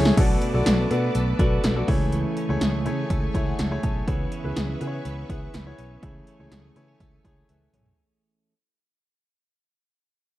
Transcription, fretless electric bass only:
Already playing: C#2
0.17 B1
0.54 B1
0.66 B1
0.91 B2
1.15 B1
1.39 B1
1.64 B1
1.88 C#2
2.49 C#2
2.61 C#2
2.86 C#3
3.10 C#2
3.34 C#2
3.59 C#2
3.83 B1
4.08 C#2
4.44 C#2
4.57 C#2
4.81 C#3
5.05 C#2
5.30 C#2
5.54 C#2
5.79 B1
6.03 C#2
6.40 C#2
6.51 C#2
6.76 C#3
7.00 C#2
7.25 C#2
7.49 C#2
7.73 B1

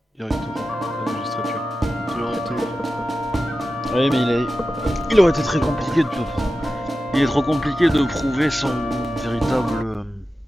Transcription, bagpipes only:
0.31 A#2 A#3 F4 A#4
0.56 C5
0.69 D5
0.73 C5
0.82 A#4 D5
0.90 C5
1.07 D5
1.57 D#5
1.82 F5
2.08 D5
2.15 D#5
2.21 D5
2.48 C5 F5
2.58 A#4
3.34 F5
3.48 G5
3.52 D#5
3.60 D5
4.11 F5
4.36 D#5
4.82 F5
4.87 D#5
5.12 D5
5.63 C5
6.04 D5 F5
6.14 C5
6.38 A#4
6.64 C5
7.14 D5
7.65 D#5
7.86 G5
7.90 F5
8.37 G5
8.42 F5
8.67 D5
9.43 A#4
9.65 C5 D5

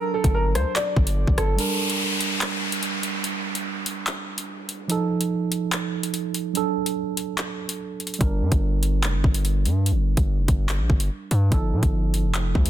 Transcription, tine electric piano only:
Already playing: F#3 D4 A4
1.57 G3 D4 A#4
4.88 F3 D#4 A4
6.53 F#3 D4 A4
8.19 G3 D4 A#4
11.50 F3 D#4 A4

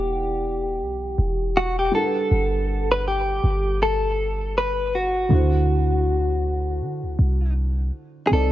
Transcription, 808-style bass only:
Already playing: E1
0.81 B1
1.18 E1
2.31 G1
3.44 G1
5.31 D2
6.81 D3
7.03 D2
7.19 C2
8.31 C2

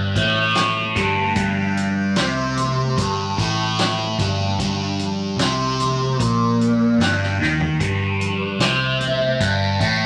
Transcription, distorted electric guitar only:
Already playing: G2
0.15 A2
0.95 G2
1.34 G2
2.16 C3
2.97 G2
3.37 A2
4.18 G2
4.59 G2
5.38 C3
6.19 A#2
7.00 G2
7.40 D#3
7.80 G2
8.60 C3
9.40 G2
9.79 A2

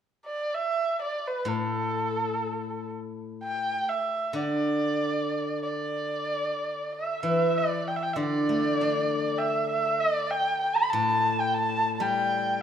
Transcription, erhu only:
0.26 D5
0.54 E5
1.02 D5
1.27 B4
1.48 A4
3.43 G5
3.89 E5
4.35 D5
5.63 D5
6.92 E5
7.22 E5
7.57 D5
7.88 G5
7.96 E5
8.02 G5
8.13 D5 E5
9.37 E5 G5
9.70 E5
10.00 D5
10.31 G5
10.62 G5
10.76 B5
10.90 A5
11.40 G5
11.54 A5
11.95 A5
12.01 G5

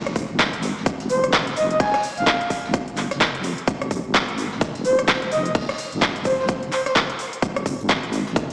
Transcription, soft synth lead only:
1.10 C5
1.57 D#5
1.71 D#5
1.80 G#5
2.18 F5
2.27 F5
4.85 C5
5.32 D#5
5.45 D#5
6.25 C5
6.39 C5
6.72 C5
6.86 C5

